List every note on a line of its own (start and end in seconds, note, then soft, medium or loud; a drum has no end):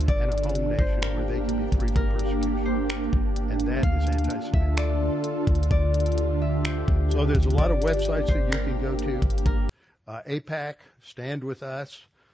0.00 7.54 D4 medium
0.00 0.78 C5 medium
0.00 0.64 E5 medium
0.00 closed hi-hat medium
0.08 0.76 G1 loud
0.08 3.80 A#3 medium
0.08 3.80 G4 medium
0.08 1.93 D5 loud
0.08 kick loud
0.08 closed hi-hat medium
0.32 closed hi-hat medium
0.38 closed hi-hat medium
0.44 closed hi-hat soft
0.49 closed hi-hat soft
0.55 closed hi-hat medium
0.79 1.69 G1 loud
0.79 2.65 C5 medium
0.79 kick medium
1.02 1.96 A#4 medium
1.02 finger snap loud
1.02 closed hi-hat medium
1.49 closed hi-hat medium
1.72 1.95 G1 loud
1.72 kick medium
1.72 closed hi-hat medium
1.80 closed hi-hat medium
1.88 closed hi-hat medium
1.96 3.09 G1 loud
1.96 2.89 A#4 loud
1.96 kick loud
1.96 closed hi-hat medium
2.19 closed hi-hat medium
2.43 closed hi-hat medium
2.65 4.63 C5 medium
2.90 5.02 A#4 medium
2.90 finger snap loud
2.90 closed hi-hat medium
3.13 3.80 G1 loud
3.13 kick loud
3.36 closed hi-hat medium
3.60 closed hi-hat medium
3.83 4.28 D2 loud
3.83 7.54 D3 medium
3.83 7.55 F4 medium
3.83 5.69 A4 medium
3.83 4.59 F5 medium
3.83 kick loud
3.83 closed hi-hat medium
4.07 closed hi-hat medium
4.13 closed hi-hat medium
4.18 closed hi-hat soft
4.24 closed hi-hat soft
4.30 closed hi-hat medium
4.53 5.10 D2 loud
4.53 6.26 E5 medium
4.53 kick loud
4.77 5.71 D5 medium
4.77 finger snap loud
4.77 closed hi-hat medium
5.24 closed hi-hat medium
5.47 5.70 D2 loud
5.47 kick medium
5.47 closed hi-hat medium
5.55 closed hi-hat medium
5.63 closed hi-hat medium
5.71 6.84 D2 loud
5.71 9.70 G4 medium
5.71 7.56 D5 loud
5.71 kick loud
5.71 closed hi-hat medium
5.94 closed hi-hat medium
6.00 closed hi-hat medium
6.06 closed hi-hat soft
6.12 closed hi-hat soft
6.18 closed hi-hat medium
6.42 8.14 E5 medium
6.65 8.28 C5 medium
6.65 finger snap loud
6.65 closed hi-hat medium
6.88 7.33 D2 loud
6.88 kick loud
7.11 closed hi-hat medium
7.35 7.57 D2 loud
7.35 kick medium
7.35 closed hi-hat medium
7.43 closed hi-hat medium
7.50 closed hi-hat medium
7.58 8.26 G1 loud
7.58 9.70 A#3 medium
7.58 9.44 D4 medium
7.58 9.43 D5 loud
7.58 kick loud
7.58 closed hi-hat medium
7.82 closed hi-hat medium
7.88 closed hi-hat medium
7.93 closed hi-hat soft
7.99 closed hi-hat soft
8.05 closed hi-hat medium
8.29 9.19 G1 loud
8.29 9.70 C5 medium
8.29 kick medium
8.52 9.45 A#4 medium
8.52 finger snap loud
8.52 closed hi-hat medium
8.99 closed hi-hat medium
9.22 9.45 G1 loud
9.22 kick medium
9.22 closed hi-hat medium
9.30 closed hi-hat medium
9.38 closed hi-hat medium
9.46 9.70 G1 loud
9.46 9.70 A#4 loud
9.46 kick loud
9.46 closed hi-hat medium